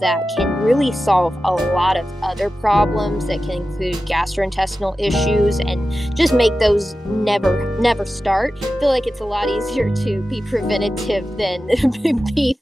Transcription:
0.00 0.36 A2 medium
0.00 0.38 F#3 soft
0.00 0.40 G3 soft
0.00 0.39 A3 soft
0.00 0.41 B3 soft
0.00 0.42 D4 medium
0.00 0.37 B4 soft
0.00 0.35 D5 soft
0.00 0.37 E5 medium
0.00 0.41 F#5 medium
0.37 1.53 D2 medium
0.37 2.73 F3 soft
0.37 2.75 G#3 soft
0.37 1.57 F4 medium
0.37 1.58 G#4 medium
0.37 1.56 D5 medium
0.37 brush sweep soft
0.42 2.76 C4 soft
0.42 2.76 D4 soft
1.57 2.72 F#1 medium
1.57 2.72 F4 soft
1.57 2.72 G#4 soft
1.57 2.71 D5 medium
1.57 brush sweep soft
1.57 snare soft
1.57 hi-hat pedal soft
2.36 snare soft
2.72 5.06 G1 medium
2.72 5.04 D#3 soft
2.72 5.09 F3 soft
2.72 5.10 B3 soft
2.72 brush sweep soft
2.77 5.10 D4 soft
2.77 5.07 F4 soft
2.77 4.69 B4 medium
3.92 brush sweep soft
3.92 snare soft
3.92 hi-hat pedal soft
4.71 snare soft
5.06 9.79 A#2 soft
5.06 9.77 D#3 soft
5.06 7.04 G3 soft
5.06 brush sweep soft
5.06 snare soft
5.11 6.62 C2 medium
5.11 9.43 D#4 soft
5.11 6.29 A#4 medium
5.11 6.28 D#5 medium
5.11 6.25 G5 medium
6.26 7.43 A#4 medium
6.26 7.48 D#5 medium
6.26 brush sweep soft
6.26 snare soft
6.26 hi-hat pedal soft
6.30 7.42 G4 soft
6.67 7.02 D#2 soft
7.05 7.41 A#1 soft
7.05 9.78 G3 soft
7.05 9.80 C4 soft
7.43 9.75 G1 medium
7.43 9.75 G4 soft
7.43 9.75 A#4 medium
7.43 8.65 D5 medium
7.43 brush sweep soft
7.43 snare soft
8.61 9.44 C5 medium
8.61 brush sweep soft
8.61 snare soft
8.61 hi-hat pedal soft
9.42 10.62 D#4 soft
9.42 12.12 F#4 soft
9.42 12.52 B4 medium
9.79 11.32 G#1 medium
9.79 brush sweep soft
10.59 12.14 F#3 soft
10.59 12.15 G#3 soft
10.59 12.16 B3 soft
10.63 12.17 D#4 soft
10.97 brush sweep soft
10.97 snare soft
10.97 hi-hat pedal soft
11.38 11.74 D#2 soft
11.78 12.13 G#2 medium
12.15 12.52 C#2 medium
12.15 brush sweep soft

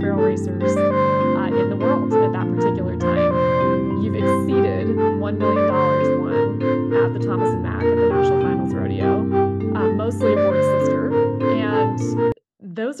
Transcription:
0.00 0.16 G2 medium
0.00 0.13 G3 medium
0.00 0.13 A3 medium
0.00 0.13 D4 medium
0.00 0.14 G4 medium
0.17 0.28 A4 medium
0.31 0.76 G2 medium
0.60 0.73 G3 medium
0.60 0.73 A3 medium
0.60 0.73 D4 medium
0.60 0.73 G4 medium
0.60 0.73 C5 medium
0.76 0.87 D5 medium
0.91 1.36 D3 medium
0.91 1.34 C5 loud
1.20 1.33 A3 medium
1.20 1.33 C4 medium
1.20 1.33 D4 medium
1.20 1.33 F4 medium
1.50 1.96 A2 medium
1.50 1.63 A#4 medium
1.80 1.93 A3 medium
1.80 1.93 C4 medium
1.80 1.93 D4 medium
1.80 1.93 F4 medium
1.80 1.93 C5 medium
2.10 2.56 A#2 medium
2.10 2.23 A4 loud
2.40 2.53 F3 medium
2.40 2.53 A#3 medium
2.40 2.53 D4 medium
2.40 2.53 F4 medium
2.57 2.67 A#4 medium
2.71 3.16 F2 medium
3.00 3.13 F3 medium
3.00 3.13 A#3 medium
3.00 3.13 D4 medium
3.00 3.13 F4 medium
3.00 3.13 C5 medium
3.16 3.27 D5 medium
3.31 3.76 C3 medium
3.31 3.74 C5 loud
3.60 3.73 G3 medium
3.60 3.73 C4 medium
3.60 3.73 E4 medium
3.60 3.73 G4 medium
3.91 4.36 G2 medium
4.20 4.33 G3 medium
4.20 4.33 C4 medium
4.20 4.33 E4 medium
4.20 4.33 G4 medium
4.20 4.33 C5 medium
4.50 4.96 G2 medium
4.50 4.63 G4 loud
4.80 4.93 A3 medium
4.80 4.93 D4 medium
4.80 4.93 G4 medium
4.80 4.93 A4 medium
4.96 5.07 A4 medium
5.11 5.56 G2 medium
5.40 5.53 A3 medium
5.40 5.53 D4 medium
5.40 5.53 G4 medium
5.40 5.53 A4 medium
5.40 5.53 C5 medium
5.56 5.67 D5 medium
5.70 6.16 D3 medium
5.70 6.13 C5 loud
6.00 6.13 C4 medium
6.00 6.13 D4 medium
6.00 6.13 F4 medium
6.00 6.13 A4 medium
6.30 6.76 A2 medium
6.30 6.43 A#4 medium
6.60 6.73 C4 medium
6.60 6.73 D4 medium
6.60 6.73 F4 medium
6.60 6.73 A4 medium
6.60 6.73 C5 medium
6.90 7.36 A#2 medium
6.90 7.03 A#4 loud
7.20 7.33 A#3 medium
7.20 7.33 D4 medium
7.20 7.33 F4 medium
7.20 7.33 A#4 medium
7.37 7.47 A4 medium
7.51 7.96 F2 medium
7.80 7.93 A#3 medium
7.80 7.93 D4 medium
7.80 7.93 F4 medium
7.80 7.93 A#4 medium
7.97 8.07 A#4 medium
8.11 8.56 C3 medium
8.11 8.54 G4 loud
8.41 8.53 G3 medium
8.41 8.53 C4 medium
8.41 8.53 E4 medium
8.41 8.54 G4 medium
8.71 9.16 G2 medium
9.01 9.13 G3 medium
9.01 9.13 C4 medium
9.01 9.13 E4 medium
9.01 9.13 G4 medium
9.01 9.13 A#4 medium
9.31 9.76 G2 medium
9.31 9.43 G4 loud
9.60 9.73 A3 medium
9.60 9.73 D4 medium
9.60 9.73 G4 medium
9.60 9.73 A4 medium
9.76 9.87 A4 medium
9.91 10.36 G2 medium
10.20 10.33 A3 medium
10.20 10.33 D4 medium
10.20 10.33 G4 medium
10.20 10.33 C5 medium
10.36 10.47 D5 medium
10.50 10.96 D3 medium
10.50 10.94 C5 loud
10.80 10.93 C4 medium
10.80 10.93 D4 medium
10.80 10.93 F4 medium
10.80 10.93 A4 medium
11.11 11.56 A2 medium
11.11 11.23 A#4 medium
11.40 11.53 C4 medium
11.40 11.53 D4 medium
11.40 11.53 F4 medium
11.40 11.53 A4 medium
11.40 11.53 C5 medium
11.70 12.16 A#2 medium
11.70 11.83 A4 loud
12.00 12.13 A#3 medium
12.00 12.13 D4 medium
12.00 12.13 F4 medium
12.00 12.13 A#4 medium
12.16 12.27 A#4 medium

